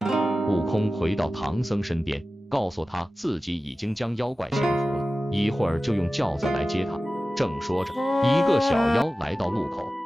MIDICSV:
0, 0, Header, 1, 3, 480
1, 0, Start_track
1, 0, Key_signature, -4, "major"
1, 0, Tempo, 1127820
1, 18, Time_signature, 4, 2, 24, 8
1, 3838, End_track
2, 0, Start_track
2, 0, Title_t, "Tenor saxophone"
2, 0, Program_c, 0, 66
2, 3389, Note_on_c, 0, 61, 72
2, 3715, Note_on_c, 0, 58, 66
2, 3721, Note_off_c, 0, 61, 0
2, 3838, Note_off_c, 0, 58, 0
2, 3838, End_track
3, 0, Start_track
3, 0, Title_t, "Hollow-body jazz guitar"
3, 0, Program_c, 1, 26
3, 6, Note_on_c, 1, 44, 41
3, 24, Note_on_c, 1, 55, 50
3, 38, Note_on_c, 1, 60, 48
3, 52, Note_on_c, 1, 63, 49
3, 1924, Note_on_c, 1, 49, 44
3, 1932, Note_off_c, 1, 44, 0
3, 1940, Note_off_c, 1, 55, 0
3, 1941, Note_on_c, 1, 56, 44
3, 1948, Note_off_c, 1, 60, 0
3, 1955, Note_off_c, 1, 63, 0
3, 1971, Note_on_c, 1, 65, 49
3, 2730, Note_off_c, 1, 56, 0
3, 2735, Note_on_c, 1, 56, 34
3, 2742, Note_off_c, 1, 65, 0
3, 2747, Note_on_c, 1, 65, 38
3, 3838, Note_off_c, 1, 49, 0
3, 3838, Note_off_c, 1, 56, 0
3, 3838, Note_off_c, 1, 65, 0
3, 3838, End_track
0, 0, End_of_file